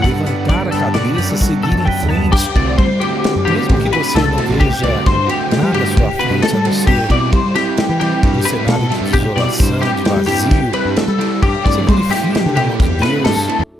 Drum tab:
CC |------------------------------|x-----------------------------|------------------------------|x-----------------------------|
RD |------------------------------|---x--x--x--x--x--x--x--x--x--|x--x--x--x--x--x--x--x--x--x--|---x--x--x--x--x--x--x--x--x--|
HH |x--x--x--x--x--x--------------|------------------------------|------------------------------|------------------------------|
SD |---------o--o-----o-----------|------------o-----------o-----|------o-----o-----------o-----|---------o--o-----------o--o--|
FT |--------------------------o---|------------------------------|------------------------------|------------------------------|
BD |o-----o-----------o---o-o-----|o--o--o-----------o-----------|o-----o-----------o-----------|o--o--o-----------o-----------|

CC |------------------------------|x-----------------------------|
RD |x--x--x--x--x--x--x--x--x--x--|---x--x--x--x--x--x--x--x--x--|
HH |------------------------------|------------------------------|
SD |---o--o--o--o-----o-----o-----|---o-----o--o--------o--o-----|
FT |------------------------------|------------------------------|
BD |o-----o-----------o-----------|o--o--o-----------o-----------|